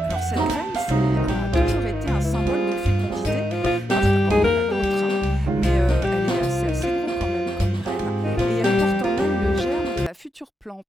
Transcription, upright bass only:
0.09 F2
0.48 D#2
0.73 muted upright bass stroke
0.88 C2
1.27 A#1
1.66 G#1
2.05 C#2
2.44 D#2
2.85 G2
3.11 muted upright bass stroke
3.24 G#2
3.64 A#2
4.03 G2
4.42 F2
4.82 D#2
5.21 C#2
5.61 C2
6.01 A#1
6.40 C2
6.80 D#2
7.20 F2
7.59 G2
7.85 muted upright bass stroke
7.99 G#2
8.37 A#2
8.77 G2
8.90 F2
9.04 D#2
9.18 F2
9.58 D#2
9.83 muted upright bass stroke
9.96 C#2

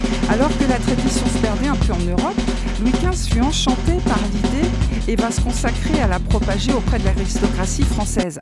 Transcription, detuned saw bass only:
Already playing: D#1
0.88 D#1
1.06 F#1
1.81 F1
2.38 F1
3.87 F1
4.63 G#1
4.81 F1
5.38 F1
6.88 F1
7.25 F1
7.62 D#1
7.82 D#1

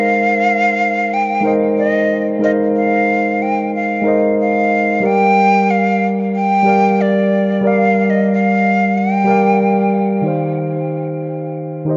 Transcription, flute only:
Already playing: F5
1.14 G5
1.78 D#5
2.44 D#5
2.77 F5
3.42 G5
3.75 F5
4.40 F5
5.06 G5
5.71 F5
6.36 G5
7.01 D5
7.67 F5
8.10 D#5
8.33 F5
8.98 G5

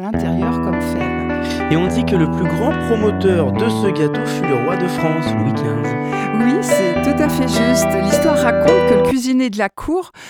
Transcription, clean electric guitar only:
0.14 E2
0.42 E3
0.73 D4
1.01 F#4
1.29 D4
1.60 G4
1.87 E2
2.15 E3
2.45 D4
2.71 F#4
3.00 F#2
3.29 G2
3.56 A2
3.84 D3
4.14 B3
4.44 G4
4.71 B3
4.98 E4
5.26 A2
5.55 D3
5.84 B3
6.13 G4
6.40 B3
6.69 E4
6.96 E2 G4
7.26 E3
7.53 G3
7.82 G4
8.10 D4
8.39 G3
8.65 E2 G4
8.95 E3

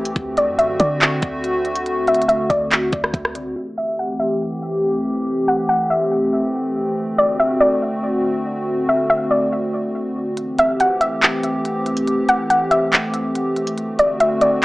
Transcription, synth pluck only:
0.38 D5
0.59 E5
0.80 D5
2.08 E5
2.28 E5
2.50 D5
3.78 E5
3.99 F#5
4.20 E5
5.48 F#5
5.69 F#5
5.90 E5
7.18 D5
7.40 E5
7.60 D5
8.89 E5
9.10 E5
9.31 D5
10.59 E5
10.80 F#5
11.01 E5
12.29 F#5
12.50 F#5
12.71 E5
13.99 D5
14.20 E5
14.41 D5

